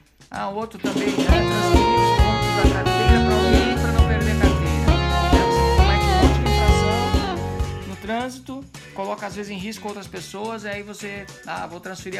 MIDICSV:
0, 0, Header, 1, 6, 480
1, 0, Start_track
1, 0, Key_signature, -5, "minor"
1, 0, Tempo, 450450
1, 1376, Time_signature, 4, 2, 24, 8
1, 10449, End_track
2, 0, Start_track
2, 0, Title_t, "Lead electric guitar"
2, 0, Program_c, 0, 29
2, 1402, Note_on_c, 0, 65, 72
2, 1835, Note_off_c, 0, 65, 0
2, 1872, Note_on_c, 0, 70, 83
2, 2326, Note_off_c, 0, 70, 0
2, 2330, Note_on_c, 0, 68, 74
2, 2776, Note_off_c, 0, 68, 0
2, 3046, Note_on_c, 0, 66, 95
2, 3962, Note_off_c, 0, 66, 0
2, 5197, Note_on_c, 0, 65, 83
2, 5681, Note_on_c, 0, 70, 83
2, 5695, Note_off_c, 0, 65, 0
2, 6129, Note_off_c, 0, 70, 0
2, 6173, Note_on_c, 0, 68, 82
2, 6616, Note_off_c, 0, 68, 0
2, 6884, Note_on_c, 0, 68, 98
2, 7806, Note_off_c, 0, 68, 0
2, 10449, End_track
3, 0, Start_track
3, 0, Title_t, "Clean electric guitar"
3, 0, Program_c, 1, 27
3, 1374, Note_on_c, 1, 53, 70
3, 1612, Note_on_c, 1, 56, 55
3, 1847, Note_off_c, 1, 53, 0
3, 1860, Note_on_c, 1, 53, 50
3, 2092, Note_off_c, 1, 56, 0
3, 2105, Note_on_c, 1, 56, 55
3, 2334, Note_on_c, 1, 61, 70
3, 2569, Note_off_c, 1, 56, 0
3, 2582, Note_on_c, 1, 56, 52
3, 2812, Note_off_c, 1, 61, 0
3, 2816, Note_on_c, 1, 61, 63
3, 3045, Note_off_c, 1, 56, 0
3, 3058, Note_on_c, 1, 56, 55
3, 3287, Note_off_c, 1, 56, 0
3, 3292, Note_on_c, 1, 58, 82
3, 3340, Note_off_c, 1, 53, 0
3, 3518, Note_off_c, 1, 61, 0
3, 3522, Note_on_c, 1, 61, 58
3, 3753, Note_off_c, 1, 58, 0
3, 3766, Note_on_c, 1, 58, 56
3, 3995, Note_off_c, 1, 61, 0
3, 4000, Note_on_c, 1, 61, 52
3, 4250, Note_on_c, 1, 66, 69
3, 4484, Note_off_c, 1, 61, 0
3, 4488, Note_on_c, 1, 61, 52
3, 4707, Note_off_c, 1, 66, 0
3, 4720, Note_on_c, 1, 66, 68
3, 4951, Note_off_c, 1, 61, 0
3, 4955, Note_on_c, 1, 61, 56
3, 5199, Note_on_c, 1, 53, 76
3, 5250, Note_off_c, 1, 66, 0
3, 5252, Note_off_c, 1, 58, 0
3, 5437, Note_off_c, 1, 61, 0
3, 5441, Note_on_c, 1, 60, 58
3, 5683, Note_on_c, 1, 56, 52
3, 5906, Note_off_c, 1, 60, 0
3, 5919, Note_on_c, 1, 60, 51
3, 6165, Note_on_c, 1, 66, 65
3, 6281, Note_off_c, 1, 66, 0
3, 6281, Note_on_c, 1, 68, 54
3, 6390, Note_off_c, 1, 60, 0
3, 6403, Note_on_c, 1, 60, 50
3, 6634, Note_off_c, 1, 68, 0
3, 6646, Note_on_c, 1, 68, 63
3, 6877, Note_off_c, 1, 60, 0
3, 6890, Note_on_c, 1, 60, 52
3, 7118, Note_off_c, 1, 53, 0
3, 7122, Note_on_c, 1, 54, 82
3, 7177, Note_off_c, 1, 60, 0
3, 7364, Note_on_c, 1, 61, 60
3, 7605, Note_off_c, 1, 56, 0
3, 7609, Note_on_c, 1, 58, 51
3, 7641, Note_off_c, 1, 68, 0
3, 7842, Note_off_c, 1, 61, 0
3, 7846, Note_on_c, 1, 61, 57
3, 8091, Note_on_c, 1, 68, 67
3, 8329, Note_off_c, 1, 61, 0
3, 8334, Note_on_c, 1, 61, 47
3, 8570, Note_off_c, 1, 68, 0
3, 8574, Note_on_c, 1, 68, 57
3, 8816, Note_off_c, 1, 61, 0
3, 8821, Note_on_c, 1, 61, 52
3, 9640, Note_off_c, 1, 54, 0
3, 9640, Note_off_c, 1, 58, 0
3, 9640, Note_off_c, 1, 61, 0
3, 9640, Note_off_c, 1, 68, 0
3, 10449, End_track
4, 0, Start_track
4, 0, Title_t, "Twelve-string acoustic guitar"
4, 0, Program_c, 2, 25
4, 1372, Note_on_c, 2, 46, 74
4, 1379, Note_on_c, 2, 53, 61
4, 1380, Note_on_c, 2, 56, 68
4, 1389, Note_on_c, 2, 61, 77
4, 1391, Note_on_c, 2, 65, 76
4, 1718, Note_off_c, 2, 65, 0
4, 1731, Note_on_c, 2, 65, 52
4, 1733, Note_off_c, 2, 46, 0
4, 1736, Note_off_c, 2, 53, 0
4, 1737, Note_off_c, 2, 56, 0
4, 1737, Note_off_c, 2, 61, 0
4, 1750, Note_on_c, 2, 61, 41
4, 1759, Note_on_c, 2, 56, 42
4, 2088, Note_on_c, 2, 53, 58
4, 2090, Note_off_c, 2, 56, 0
4, 2091, Note_off_c, 2, 65, 0
4, 2096, Note_off_c, 2, 61, 0
4, 2103, Note_on_c, 2, 56, 68
4, 2109, Note_on_c, 2, 61, 64
4, 2122, Note_on_c, 2, 65, 59
4, 2311, Note_off_c, 2, 53, 0
4, 2324, Note_on_c, 2, 53, 56
4, 2325, Note_off_c, 2, 56, 0
4, 2332, Note_off_c, 2, 61, 0
4, 2338, Note_on_c, 2, 56, 51
4, 2345, Note_on_c, 2, 61, 60
4, 2347, Note_off_c, 2, 65, 0
4, 2359, Note_on_c, 2, 65, 56
4, 2798, Note_off_c, 2, 53, 0
4, 2808, Note_off_c, 2, 56, 0
4, 2811, Note_on_c, 2, 53, 45
4, 2821, Note_on_c, 2, 56, 56
4, 2824, Note_off_c, 2, 65, 0
4, 2826, Note_off_c, 2, 61, 0
4, 2830, Note_on_c, 2, 61, 52
4, 2843, Note_on_c, 2, 65, 60
4, 3036, Note_off_c, 2, 53, 0
4, 3043, Note_off_c, 2, 56, 0
4, 3049, Note_on_c, 2, 53, 52
4, 3056, Note_on_c, 2, 56, 58
4, 3060, Note_off_c, 2, 61, 0
4, 3063, Note_off_c, 2, 65, 0
4, 3070, Note_on_c, 2, 61, 54
4, 3076, Note_on_c, 2, 65, 70
4, 3277, Note_off_c, 2, 53, 0
4, 3282, Note_on_c, 2, 51, 78
4, 3283, Note_off_c, 2, 61, 0
4, 3287, Note_off_c, 2, 56, 0
4, 3291, Note_on_c, 2, 58, 72
4, 3296, Note_on_c, 2, 61, 76
4, 3298, Note_off_c, 2, 65, 0
4, 3303, Note_on_c, 2, 66, 82
4, 3622, Note_off_c, 2, 66, 0
4, 3635, Note_off_c, 2, 61, 0
4, 3635, Note_on_c, 2, 66, 53
4, 3644, Note_off_c, 2, 51, 0
4, 3648, Note_on_c, 2, 61, 54
4, 3649, Note_off_c, 2, 58, 0
4, 3664, Note_on_c, 2, 58, 48
4, 3988, Note_off_c, 2, 58, 0
4, 3993, Note_on_c, 2, 51, 71
4, 4000, Note_off_c, 2, 66, 0
4, 4001, Note_on_c, 2, 58, 68
4, 4003, Note_off_c, 2, 61, 0
4, 4016, Note_on_c, 2, 61, 71
4, 4025, Note_on_c, 2, 66, 74
4, 4215, Note_off_c, 2, 51, 0
4, 4227, Note_on_c, 2, 51, 61
4, 4231, Note_off_c, 2, 58, 0
4, 4238, Note_off_c, 2, 61, 0
4, 4244, Note_on_c, 2, 58, 62
4, 4246, Note_off_c, 2, 66, 0
4, 4250, Note_on_c, 2, 61, 70
4, 4259, Note_on_c, 2, 66, 70
4, 4696, Note_off_c, 2, 51, 0
4, 4705, Note_off_c, 2, 58, 0
4, 4709, Note_on_c, 2, 51, 60
4, 4718, Note_on_c, 2, 58, 63
4, 4725, Note_off_c, 2, 66, 0
4, 4726, Note_off_c, 2, 61, 0
4, 4730, Note_on_c, 2, 61, 58
4, 4738, Note_on_c, 2, 66, 64
4, 4924, Note_off_c, 2, 51, 0
4, 4934, Note_off_c, 2, 58, 0
4, 4936, Note_on_c, 2, 51, 66
4, 4944, Note_off_c, 2, 61, 0
4, 4947, Note_on_c, 2, 58, 68
4, 4956, Note_on_c, 2, 61, 73
4, 4959, Note_off_c, 2, 66, 0
4, 4972, Note_on_c, 2, 66, 75
4, 5185, Note_off_c, 2, 51, 0
4, 5190, Note_on_c, 2, 49, 69
4, 5196, Note_off_c, 2, 58, 0
4, 5200, Note_off_c, 2, 61, 0
4, 5202, Note_on_c, 2, 56, 75
4, 5208, Note_off_c, 2, 66, 0
4, 5211, Note_on_c, 2, 60, 68
4, 5215, Note_on_c, 2, 65, 80
4, 5537, Note_off_c, 2, 65, 0
4, 5550, Note_on_c, 2, 65, 53
4, 5553, Note_off_c, 2, 60, 0
4, 5557, Note_off_c, 2, 49, 0
4, 5563, Note_off_c, 2, 56, 0
4, 5566, Note_on_c, 2, 60, 43
4, 5581, Note_on_c, 2, 56, 46
4, 5905, Note_off_c, 2, 56, 0
4, 5905, Note_on_c, 2, 49, 59
4, 5912, Note_off_c, 2, 60, 0
4, 5918, Note_off_c, 2, 65, 0
4, 5918, Note_on_c, 2, 56, 59
4, 5925, Note_on_c, 2, 60, 73
4, 5930, Note_on_c, 2, 65, 65
4, 6138, Note_off_c, 2, 49, 0
4, 6151, Note_off_c, 2, 56, 0
4, 6151, Note_on_c, 2, 49, 54
4, 6158, Note_off_c, 2, 60, 0
4, 6164, Note_on_c, 2, 56, 55
4, 6168, Note_off_c, 2, 65, 0
4, 6170, Note_on_c, 2, 60, 51
4, 6185, Note_on_c, 2, 65, 58
4, 6617, Note_off_c, 2, 49, 0
4, 6630, Note_on_c, 2, 49, 56
4, 6637, Note_off_c, 2, 56, 0
4, 6641, Note_off_c, 2, 60, 0
4, 6641, Note_on_c, 2, 56, 54
4, 6646, Note_off_c, 2, 65, 0
4, 6654, Note_on_c, 2, 60, 52
4, 6659, Note_on_c, 2, 65, 57
4, 6861, Note_off_c, 2, 49, 0
4, 6873, Note_off_c, 2, 56, 0
4, 6874, Note_on_c, 2, 49, 56
4, 6878, Note_off_c, 2, 60, 0
4, 6886, Note_on_c, 2, 56, 63
4, 6891, Note_on_c, 2, 60, 54
4, 6893, Note_off_c, 2, 65, 0
4, 6903, Note_on_c, 2, 65, 61
4, 7115, Note_off_c, 2, 56, 0
4, 7116, Note_off_c, 2, 49, 0
4, 7121, Note_on_c, 2, 54, 78
4, 7126, Note_off_c, 2, 60, 0
4, 7128, Note_on_c, 2, 56, 71
4, 7130, Note_on_c, 2, 61, 74
4, 7132, Note_off_c, 2, 65, 0
4, 7136, Note_on_c, 2, 66, 79
4, 7138, Note_on_c, 2, 70, 78
4, 7466, Note_off_c, 2, 70, 0
4, 7479, Note_on_c, 2, 70, 58
4, 7480, Note_off_c, 2, 66, 0
4, 7485, Note_off_c, 2, 54, 0
4, 7489, Note_off_c, 2, 56, 0
4, 7490, Note_off_c, 2, 61, 0
4, 7493, Note_on_c, 2, 66, 46
4, 7508, Note_on_c, 2, 61, 44
4, 7840, Note_on_c, 2, 56, 72
4, 7845, Note_off_c, 2, 61, 0
4, 7845, Note_off_c, 2, 70, 0
4, 7847, Note_off_c, 2, 66, 0
4, 7857, Note_on_c, 2, 61, 69
4, 7860, Note_on_c, 2, 66, 75
4, 7875, Note_on_c, 2, 70, 81
4, 8069, Note_off_c, 2, 56, 0
4, 8082, Note_on_c, 2, 56, 64
4, 8086, Note_off_c, 2, 61, 0
4, 8096, Note_off_c, 2, 66, 0
4, 8099, Note_on_c, 2, 61, 56
4, 8103, Note_off_c, 2, 70, 0
4, 8109, Note_on_c, 2, 66, 63
4, 8117, Note_on_c, 2, 70, 72
4, 8555, Note_off_c, 2, 56, 0
4, 8560, Note_on_c, 2, 56, 64
4, 8570, Note_off_c, 2, 61, 0
4, 8574, Note_on_c, 2, 61, 62
4, 8580, Note_off_c, 2, 66, 0
4, 8585, Note_on_c, 2, 66, 65
4, 8588, Note_off_c, 2, 70, 0
4, 8592, Note_on_c, 2, 70, 57
4, 8785, Note_off_c, 2, 56, 0
4, 8797, Note_off_c, 2, 61, 0
4, 8798, Note_on_c, 2, 56, 53
4, 8808, Note_off_c, 2, 66, 0
4, 8810, Note_on_c, 2, 61, 59
4, 8816, Note_off_c, 2, 70, 0
4, 8821, Note_on_c, 2, 66, 70
4, 8828, Note_on_c, 2, 70, 70
4, 9047, Note_off_c, 2, 56, 0
4, 9053, Note_off_c, 2, 61, 0
4, 9058, Note_off_c, 2, 66, 0
4, 9062, Note_off_c, 2, 70, 0
4, 10449, End_track
5, 0, Start_track
5, 0, Title_t, "Fingered electric bass"
5, 0, Program_c, 3, 33
5, 1376, Note_on_c, 3, 34, 91
5, 1944, Note_off_c, 3, 34, 0
5, 2097, Note_on_c, 3, 34, 91
5, 2291, Note_off_c, 3, 34, 0
5, 2336, Note_on_c, 3, 34, 80
5, 2531, Note_off_c, 3, 34, 0
5, 2568, Note_on_c, 3, 34, 76
5, 2765, Note_off_c, 3, 34, 0
5, 2815, Note_on_c, 3, 34, 81
5, 3009, Note_off_c, 3, 34, 0
5, 3048, Note_on_c, 3, 34, 82
5, 3288, Note_off_c, 3, 34, 0
5, 3288, Note_on_c, 3, 39, 99
5, 3857, Note_off_c, 3, 39, 0
5, 4005, Note_on_c, 3, 39, 88
5, 4202, Note_off_c, 3, 39, 0
5, 4252, Note_on_c, 3, 39, 99
5, 4446, Note_off_c, 3, 39, 0
5, 4482, Note_on_c, 3, 39, 86
5, 4680, Note_off_c, 3, 39, 0
5, 4727, Note_on_c, 3, 39, 88
5, 4923, Note_off_c, 3, 39, 0
5, 4960, Note_on_c, 3, 39, 86
5, 5159, Note_off_c, 3, 39, 0
5, 5199, Note_on_c, 3, 37, 96
5, 5772, Note_off_c, 3, 37, 0
5, 5923, Note_on_c, 3, 37, 91
5, 6121, Note_off_c, 3, 37, 0
5, 6165, Note_on_c, 3, 37, 88
5, 6362, Note_off_c, 3, 37, 0
5, 6407, Note_on_c, 3, 37, 87
5, 6604, Note_off_c, 3, 37, 0
5, 6644, Note_on_c, 3, 37, 88
5, 6842, Note_off_c, 3, 37, 0
5, 6877, Note_on_c, 3, 37, 97
5, 7078, Note_off_c, 3, 37, 0
5, 7122, Note_on_c, 3, 30, 87
5, 7696, Note_off_c, 3, 30, 0
5, 7842, Note_on_c, 3, 30, 79
5, 8043, Note_off_c, 3, 30, 0
5, 8096, Note_on_c, 3, 30, 84
5, 8291, Note_off_c, 3, 30, 0
5, 8577, Note_on_c, 3, 30, 78
5, 8773, Note_off_c, 3, 30, 0
5, 8807, Note_on_c, 3, 30, 87
5, 9008, Note_off_c, 3, 30, 0
5, 10449, End_track
6, 0, Start_track
6, 0, Title_t, "Drums"
6, 897, Note_on_c, 9, 38, 64
6, 1004, Note_off_c, 9, 38, 0
6, 1018, Note_on_c, 9, 38, 66
6, 1124, Note_off_c, 9, 38, 0
6, 1135, Note_on_c, 9, 38, 69
6, 1242, Note_off_c, 9, 38, 0
6, 1255, Note_on_c, 9, 38, 83
6, 1362, Note_off_c, 9, 38, 0
6, 1372, Note_on_c, 9, 42, 58
6, 1376, Note_on_c, 9, 36, 95
6, 1479, Note_off_c, 9, 42, 0
6, 1483, Note_off_c, 9, 36, 0
6, 1607, Note_on_c, 9, 46, 68
6, 1713, Note_off_c, 9, 46, 0
6, 1851, Note_on_c, 9, 42, 66
6, 1853, Note_on_c, 9, 36, 90
6, 1853, Note_on_c, 9, 38, 92
6, 1957, Note_off_c, 9, 42, 0
6, 1959, Note_off_c, 9, 36, 0
6, 1960, Note_off_c, 9, 38, 0
6, 2100, Note_on_c, 9, 46, 63
6, 2207, Note_off_c, 9, 46, 0
6, 2329, Note_on_c, 9, 42, 64
6, 2336, Note_on_c, 9, 36, 92
6, 2436, Note_off_c, 9, 42, 0
6, 2442, Note_off_c, 9, 36, 0
6, 2577, Note_on_c, 9, 46, 66
6, 2683, Note_off_c, 9, 46, 0
6, 2812, Note_on_c, 9, 42, 69
6, 2814, Note_on_c, 9, 36, 85
6, 2815, Note_on_c, 9, 38, 97
6, 2918, Note_off_c, 9, 42, 0
6, 2921, Note_off_c, 9, 36, 0
6, 2921, Note_off_c, 9, 38, 0
6, 3054, Note_on_c, 9, 46, 63
6, 3160, Note_off_c, 9, 46, 0
6, 3289, Note_on_c, 9, 36, 97
6, 3290, Note_on_c, 9, 42, 59
6, 3395, Note_off_c, 9, 36, 0
6, 3397, Note_off_c, 9, 42, 0
6, 3519, Note_on_c, 9, 46, 67
6, 3626, Note_off_c, 9, 46, 0
6, 3763, Note_on_c, 9, 42, 71
6, 3765, Note_on_c, 9, 36, 91
6, 3766, Note_on_c, 9, 38, 95
6, 3870, Note_off_c, 9, 42, 0
6, 3872, Note_off_c, 9, 36, 0
6, 3872, Note_off_c, 9, 38, 0
6, 4012, Note_on_c, 9, 46, 62
6, 4119, Note_off_c, 9, 46, 0
6, 4243, Note_on_c, 9, 42, 65
6, 4248, Note_on_c, 9, 36, 96
6, 4350, Note_off_c, 9, 42, 0
6, 4355, Note_off_c, 9, 36, 0
6, 4482, Note_on_c, 9, 46, 66
6, 4589, Note_off_c, 9, 46, 0
6, 4720, Note_on_c, 9, 42, 75
6, 4723, Note_on_c, 9, 38, 93
6, 4727, Note_on_c, 9, 36, 89
6, 4827, Note_off_c, 9, 42, 0
6, 4830, Note_off_c, 9, 38, 0
6, 4833, Note_off_c, 9, 36, 0
6, 4964, Note_on_c, 9, 46, 64
6, 5071, Note_off_c, 9, 46, 0
6, 5197, Note_on_c, 9, 42, 58
6, 5201, Note_on_c, 9, 36, 94
6, 5304, Note_off_c, 9, 42, 0
6, 5307, Note_off_c, 9, 36, 0
6, 5430, Note_on_c, 9, 46, 71
6, 5536, Note_off_c, 9, 46, 0
6, 5673, Note_on_c, 9, 42, 64
6, 5675, Note_on_c, 9, 38, 103
6, 5677, Note_on_c, 9, 36, 90
6, 5779, Note_off_c, 9, 42, 0
6, 5782, Note_off_c, 9, 38, 0
6, 5784, Note_off_c, 9, 36, 0
6, 5921, Note_on_c, 9, 46, 69
6, 6027, Note_off_c, 9, 46, 0
6, 6156, Note_on_c, 9, 42, 75
6, 6162, Note_on_c, 9, 36, 100
6, 6263, Note_off_c, 9, 42, 0
6, 6269, Note_off_c, 9, 36, 0
6, 6398, Note_on_c, 9, 46, 64
6, 6504, Note_off_c, 9, 46, 0
6, 6630, Note_on_c, 9, 42, 69
6, 6633, Note_on_c, 9, 38, 94
6, 6643, Note_on_c, 9, 36, 93
6, 6736, Note_off_c, 9, 42, 0
6, 6740, Note_off_c, 9, 38, 0
6, 6749, Note_off_c, 9, 36, 0
6, 6881, Note_on_c, 9, 46, 63
6, 6987, Note_off_c, 9, 46, 0
6, 7115, Note_on_c, 9, 42, 57
6, 7122, Note_on_c, 9, 36, 94
6, 7221, Note_off_c, 9, 42, 0
6, 7229, Note_off_c, 9, 36, 0
6, 7360, Note_on_c, 9, 46, 68
6, 7467, Note_off_c, 9, 46, 0
6, 7603, Note_on_c, 9, 42, 68
6, 7606, Note_on_c, 9, 36, 97
6, 7606, Note_on_c, 9, 38, 97
6, 7710, Note_off_c, 9, 42, 0
6, 7712, Note_off_c, 9, 36, 0
6, 7712, Note_off_c, 9, 38, 0
6, 7855, Note_on_c, 9, 46, 71
6, 7961, Note_off_c, 9, 46, 0
6, 8091, Note_on_c, 9, 42, 62
6, 8094, Note_on_c, 9, 36, 93
6, 8198, Note_off_c, 9, 42, 0
6, 8201, Note_off_c, 9, 36, 0
6, 8331, Note_on_c, 9, 46, 68
6, 8438, Note_off_c, 9, 46, 0
6, 8570, Note_on_c, 9, 38, 47
6, 8575, Note_on_c, 9, 36, 85
6, 8677, Note_off_c, 9, 38, 0
6, 8682, Note_off_c, 9, 36, 0
6, 8691, Note_on_c, 9, 38, 53
6, 8798, Note_off_c, 9, 38, 0
6, 8811, Note_on_c, 9, 38, 73
6, 8917, Note_off_c, 9, 38, 0
6, 8936, Note_on_c, 9, 38, 82
6, 9042, Note_off_c, 9, 38, 0
6, 10449, End_track
0, 0, End_of_file